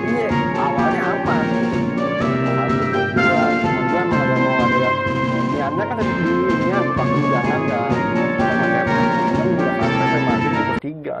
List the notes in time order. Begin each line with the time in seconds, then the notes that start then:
Already playing: G#1 F4 G#4 C#5 G#5
0.06 F3 F4 G#4, snare
0.29 A#1 F4 A#4 C#5 A#5, concert bass drum, snare
0.54 G3 C#4 G4 A4 A5, snare
0.77 A#1 G4 G5, concert bass drum, snare
0.90 snare
1.01 G3 C#4 G4, snare
1.25 A#1 A#4 A#5, concert bass drum, snare
1.49 G3 C#4 G4
1.72 A#1, concert bass drum, snare
1.96 G3 C#4 G4 D5 D6, snare
2.20 C2 G4 A#4 E5 E6, concert bass drum, snare, crash
2.44 G3 A#3 G4, snare
2.68 G1, concert bass drum, snare
2.80 snare
2.92 G3 A#3 G4 G5 G6, snare
3.15 D2 F4 A4 F5 F6, concert bass drum, snare
3.40 F3 A3 D4
3.63 A1 A4 A5, concert bass drum, snare
3.87 F3 A3 D4, snare
4.11 C2 E4 C5 C6, concert bass drum, snare
4.35 G3 C4 E4, snare
4.59 G1, concert bass drum, snare
4.71 snare
4.82 G3 C4 E4, snare
5.06 C2, concert bass drum, snare
5.30 G3 C4 E4
5.54 G1, concert bass drum, snare
5.77 G3 C4 E4 A#4 A#5
6.01 F2 F4 A4 C5 C6, concert bass drum, snare, crash
6.24 F3 A3 F4, snare
6.49 C2, concert bass drum, snare
6.60 snare
6.72 F3 A3 F4 D5 D6, snare
6.96 C#2 C#5 C#6, concert bass drum, snare
7.20 G#3 C#4 F4
7.42 G#1 G#4 G#5, concert bass drum, snare
7.67 G#3 C#4 F4, snare
7.91 A#1 F4 A#4 C#5 A#5, concert bass drum, snare
8.14 G3 C#4 F4 A4 A5, snare
8.38 A#1 G4 G5, concert bass drum, snare
8.50 snare
8.62 G3 C#4 F4, snare
8.86 A#1 A#4 A#5, concert bass drum, snare
9.10 G3 C#4 F4
9.33 A#1, concert bass drum, snare
9.57 G3 C#4 F4 G4 G5, snare
9.81 C2 E4 A4 A#4 A5, concert bass drum, snare, crash
10.05 G3 A#3 E4, snare
10.29 G1, concert bass drum, snare
10.40 snare
10.52 G3 A#3 E4 A#4 A#5, snare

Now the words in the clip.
Iya, awalnya aman. Pos satu, pos dua. Temen gue emang agak mau ada yang niatnya kan di ini ya, gue paktum jangan kan, Hmm. Tempat ngacampnya. Cuman nggak sampai sampai maghrib di pos tiga.